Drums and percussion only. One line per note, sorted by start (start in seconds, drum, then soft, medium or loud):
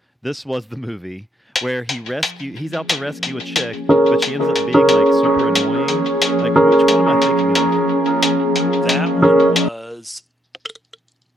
1.56 closed hi-hat soft
1.89 closed hi-hat soft
2.23 closed hi-hat soft
2.89 closed hi-hat soft
3.23 closed hi-hat soft
3.56 closed hi-hat soft
4.22 closed hi-hat soft
4.56 closed hi-hat soft
4.89 closed hi-hat soft
5.55 closed hi-hat soft
5.88 closed hi-hat soft
6.22 closed hi-hat soft
6.88 closed hi-hat soft
7.22 closed hi-hat soft
7.55 closed hi-hat soft
8.23 closed hi-hat soft
8.56 closed hi-hat soft
8.89 closed hi-hat soft
9.56 closed hi-hat soft